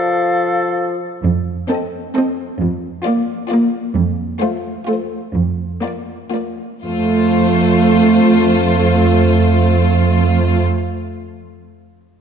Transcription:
0, 0, Header, 1, 8, 480
1, 0, Start_track
1, 0, Key_signature, -1, "major"
1, 0, Tempo, 481541
1, 1220, Time_signature, 3, 2, 24, 8
1, 1686, Tempo, 452830
1, 4566, Tempo, 470958
1, 6006, Tempo, 504202
1, 12084, End_track
2, 0, Start_track
2, 0, Title_t, "Flute"
2, 0, Program_c, 0, 73
2, 0, Note_on_c, 0, 77, 52
2, 729, Note_off_c, 0, 77, 0
2, 12084, End_track
3, 0, Start_track
3, 0, Title_t, "Violin section"
3, 0, Program_c, 1, 48
3, 1688, Note_on_c, 1, 75, 40
3, 2049, Note_off_c, 1, 75, 0
3, 2172, Note_on_c, 1, 75, 36
3, 2533, Note_off_c, 1, 75, 0
3, 3121, Note_on_c, 1, 74, 44
3, 3479, Note_off_c, 1, 74, 0
3, 3597, Note_on_c, 1, 74, 41
3, 3957, Note_off_c, 1, 74, 0
3, 4561, Note_on_c, 1, 72, 45
3, 4913, Note_off_c, 1, 72, 0
3, 5035, Note_on_c, 1, 72, 34
3, 5391, Note_off_c, 1, 72, 0
3, 6002, Note_on_c, 1, 74, 36
3, 6356, Note_off_c, 1, 74, 0
3, 6484, Note_on_c, 1, 74, 25
3, 6852, Note_off_c, 1, 74, 0
3, 6980, Note_on_c, 1, 72, 34
3, 10592, Note_off_c, 1, 72, 0
3, 12084, End_track
4, 0, Start_track
4, 0, Title_t, "Oboe"
4, 0, Program_c, 2, 68
4, 0, Note_on_c, 2, 69, 39
4, 986, Note_off_c, 2, 69, 0
4, 12084, End_track
5, 0, Start_track
5, 0, Title_t, "Violin section"
5, 0, Program_c, 3, 48
5, 1675, Note_on_c, 3, 69, 37
5, 2041, Note_off_c, 3, 69, 0
5, 2155, Note_on_c, 3, 69, 35
5, 2524, Note_off_c, 3, 69, 0
5, 3119, Note_on_c, 3, 65, 40
5, 3477, Note_off_c, 3, 65, 0
5, 3604, Note_on_c, 3, 65, 40
5, 3961, Note_off_c, 3, 65, 0
5, 4558, Note_on_c, 3, 65, 39
5, 4911, Note_off_c, 3, 65, 0
5, 5031, Note_on_c, 3, 65, 35
5, 5388, Note_off_c, 3, 65, 0
5, 6002, Note_on_c, 3, 65, 34
5, 6357, Note_off_c, 3, 65, 0
5, 6477, Note_on_c, 3, 65, 27
5, 6849, Note_off_c, 3, 65, 0
5, 6973, Note_on_c, 3, 65, 32
5, 10588, Note_off_c, 3, 65, 0
5, 12084, End_track
6, 0, Start_track
6, 0, Title_t, "Viola section"
6, 0, Program_c, 4, 48
6, 1683, Note_on_c, 4, 60, 36
6, 2046, Note_off_c, 4, 60, 0
6, 2169, Note_on_c, 4, 60, 41
6, 2531, Note_off_c, 4, 60, 0
6, 3121, Note_on_c, 4, 58, 42
6, 3478, Note_off_c, 4, 58, 0
6, 3599, Note_on_c, 4, 58, 45
6, 3958, Note_off_c, 4, 58, 0
6, 4575, Note_on_c, 4, 57, 41
6, 4920, Note_off_c, 4, 57, 0
6, 5048, Note_on_c, 4, 57, 39
6, 5397, Note_off_c, 4, 57, 0
6, 6013, Note_on_c, 4, 58, 31
6, 6362, Note_off_c, 4, 58, 0
6, 6497, Note_on_c, 4, 58, 30
6, 6859, Note_off_c, 4, 58, 0
6, 6988, Note_on_c, 4, 57, 33
6, 10596, Note_off_c, 4, 57, 0
6, 12084, End_track
7, 0, Start_track
7, 0, Title_t, "Bassoon"
7, 0, Program_c, 5, 70
7, 0, Note_on_c, 5, 53, 50
7, 960, Note_off_c, 5, 53, 0
7, 12084, End_track
8, 0, Start_track
8, 0, Title_t, "Cello section"
8, 0, Program_c, 6, 48
8, 1232, Note_on_c, 6, 41, 44
8, 1595, Note_off_c, 6, 41, 0
8, 2659, Note_on_c, 6, 41, 47
8, 3034, Note_off_c, 6, 41, 0
8, 4079, Note_on_c, 6, 41, 49
8, 4463, Note_off_c, 6, 41, 0
8, 5521, Note_on_c, 6, 41, 40
8, 5906, Note_off_c, 6, 41, 0
8, 6980, Note_on_c, 6, 41, 30
8, 10592, Note_off_c, 6, 41, 0
8, 12084, End_track
0, 0, End_of_file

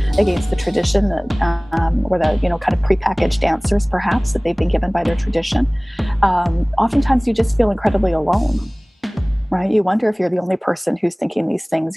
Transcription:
0, 0, Header, 1, 4, 480
1, 0, Start_track
1, 0, Key_signature, -2, "minor"
1, 0, Tempo, 468750
1, 852, Time_signature, 4, 2, 24, 8
1, 10486, End_track
2, 0, Start_track
2, 0, Title_t, "Ambient pad"
2, 0, Program_c, 0, 92
2, 0, Note_on_c, 0, 62, 73
2, 0, Note_on_c, 0, 67, 79
2, 0, Note_on_c, 0, 70, 80
2, 0, Note_on_c, 0, 78, 81
2, 852, Note_off_c, 0, 67, 0
2, 852, Note_off_c, 0, 78, 0
2, 853, Note_off_c, 0, 62, 0
2, 853, Note_off_c, 0, 70, 0
2, 10486, End_track
3, 0, Start_track
3, 0, Title_t, "Wobble bass"
3, 0, Program_c, 1, 39
3, 0, Note_on_c, 1, 31, 92
3, 116, Note_off_c, 1, 31, 0
3, 131, Note_on_c, 1, 38, 97
3, 355, Note_off_c, 1, 38, 0
3, 10486, End_track
4, 0, Start_track
4, 0, Title_t, "Drums"
4, 28, Note_on_c, 9, 54, 27
4, 131, Note_off_c, 9, 54, 0
4, 133, Note_on_c, 9, 46, 94
4, 134, Note_on_c, 9, 54, 103
4, 236, Note_off_c, 9, 46, 0
4, 237, Note_off_c, 9, 54, 0
4, 272, Note_on_c, 9, 54, 41
4, 373, Note_on_c, 9, 36, 107
4, 375, Note_off_c, 9, 54, 0
4, 377, Note_on_c, 9, 38, 106
4, 379, Note_on_c, 9, 54, 52
4, 475, Note_off_c, 9, 36, 0
4, 480, Note_off_c, 9, 38, 0
4, 481, Note_off_c, 9, 54, 0
4, 512, Note_on_c, 9, 54, 24
4, 612, Note_off_c, 9, 54, 0
4, 612, Note_on_c, 9, 54, 87
4, 614, Note_on_c, 9, 46, 105
4, 714, Note_off_c, 9, 54, 0
4, 716, Note_off_c, 9, 46, 0
4, 755, Note_on_c, 9, 54, 39
4, 853, Note_on_c, 9, 36, 109
4, 857, Note_off_c, 9, 54, 0
4, 955, Note_off_c, 9, 36, 0
4, 1333, Note_on_c, 9, 36, 115
4, 1337, Note_on_c, 9, 38, 114
4, 1435, Note_off_c, 9, 36, 0
4, 1439, Note_off_c, 9, 38, 0
4, 1813, Note_on_c, 9, 36, 114
4, 1915, Note_off_c, 9, 36, 0
4, 2292, Note_on_c, 9, 36, 114
4, 2296, Note_on_c, 9, 38, 102
4, 2395, Note_off_c, 9, 36, 0
4, 2399, Note_off_c, 9, 38, 0
4, 2772, Note_on_c, 9, 36, 111
4, 2875, Note_off_c, 9, 36, 0
4, 3252, Note_on_c, 9, 36, 111
4, 3256, Note_on_c, 9, 38, 109
4, 3355, Note_off_c, 9, 36, 0
4, 3358, Note_off_c, 9, 38, 0
4, 3732, Note_on_c, 9, 36, 108
4, 3835, Note_off_c, 9, 36, 0
4, 4212, Note_on_c, 9, 36, 106
4, 4216, Note_on_c, 9, 38, 101
4, 4315, Note_off_c, 9, 36, 0
4, 4318, Note_off_c, 9, 38, 0
4, 4692, Note_on_c, 9, 36, 99
4, 4795, Note_off_c, 9, 36, 0
4, 5173, Note_on_c, 9, 36, 109
4, 5177, Note_on_c, 9, 38, 114
4, 5275, Note_off_c, 9, 36, 0
4, 5279, Note_off_c, 9, 38, 0
4, 5653, Note_on_c, 9, 36, 101
4, 5755, Note_off_c, 9, 36, 0
4, 6133, Note_on_c, 9, 36, 102
4, 6136, Note_on_c, 9, 38, 100
4, 6235, Note_off_c, 9, 36, 0
4, 6238, Note_off_c, 9, 38, 0
4, 6613, Note_on_c, 9, 36, 101
4, 6715, Note_off_c, 9, 36, 0
4, 7093, Note_on_c, 9, 36, 108
4, 7096, Note_on_c, 9, 38, 114
4, 7195, Note_off_c, 9, 36, 0
4, 7198, Note_off_c, 9, 38, 0
4, 7572, Note_on_c, 9, 36, 109
4, 7675, Note_off_c, 9, 36, 0
4, 8052, Note_on_c, 9, 36, 103
4, 8056, Note_on_c, 9, 38, 104
4, 8155, Note_off_c, 9, 36, 0
4, 8159, Note_off_c, 9, 38, 0
4, 8532, Note_on_c, 9, 36, 99
4, 8532, Note_on_c, 9, 49, 74
4, 8634, Note_off_c, 9, 49, 0
4, 8635, Note_off_c, 9, 36, 0
4, 9252, Note_on_c, 9, 38, 53
4, 9355, Note_off_c, 9, 38, 0
4, 9391, Note_on_c, 9, 36, 68
4, 9494, Note_off_c, 9, 36, 0
4, 10486, End_track
0, 0, End_of_file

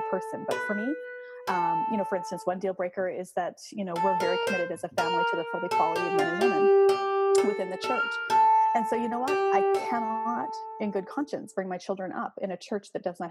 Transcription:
0, 0, Header, 1, 2, 480
1, 0, Start_track
1, 0, Tempo, 946372
1, 21, Time_signature, 2, 2, 24, 8
1, 982, Tempo, 995025
1, 2902, Tempo, 952381
1, 4822, Tempo, 981997
1, 5751, End_track
2, 0, Start_track
2, 0, Title_t, "Bouzouki"
2, 0, Program_c, 0, 25
2, 0, Note_on_c, 0, 69, 90
2, 257, Note_off_c, 0, 69, 0
2, 259, Note_on_c, 0, 71, 89
2, 746, Note_off_c, 0, 71, 0
2, 748, Note_on_c, 0, 69, 76
2, 1202, Note_off_c, 0, 69, 0
2, 1957, Note_on_c, 0, 69, 71
2, 2073, Note_off_c, 0, 69, 0
2, 2075, Note_on_c, 0, 70, 85
2, 2196, Note_off_c, 0, 70, 0
2, 2204, Note_on_c, 0, 72, 92
2, 2267, Note_off_c, 0, 72, 0
2, 2451, Note_on_c, 0, 70, 95
2, 2801, Note_off_c, 0, 70, 0
2, 2803, Note_on_c, 0, 69, 82
2, 2902, Note_off_c, 0, 69, 0
2, 2922, Note_on_c, 0, 67, 87
2, 3024, Note_off_c, 0, 67, 0
2, 3038, Note_on_c, 0, 65, 83
2, 3151, Note_on_c, 0, 67, 85
2, 3153, Note_off_c, 0, 65, 0
2, 3368, Note_off_c, 0, 67, 0
2, 3392, Note_on_c, 0, 67, 93
2, 3631, Note_off_c, 0, 67, 0
2, 3639, Note_on_c, 0, 69, 96
2, 3868, Note_off_c, 0, 69, 0
2, 3870, Note_on_c, 0, 70, 81
2, 4100, Note_off_c, 0, 70, 0
2, 4102, Note_on_c, 0, 69, 96
2, 4593, Note_off_c, 0, 69, 0
2, 4595, Note_on_c, 0, 67, 88
2, 4829, Note_off_c, 0, 67, 0
2, 4831, Note_on_c, 0, 69, 73
2, 5525, Note_off_c, 0, 69, 0
2, 5751, End_track
0, 0, End_of_file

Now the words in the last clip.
person. But for me, um, you know, for instance, one deal breaker is that you know we're very committed as a family to the full equality of men and women within the church. And so, you know what? I cannot, in good conscience, bring my children up in a church that does not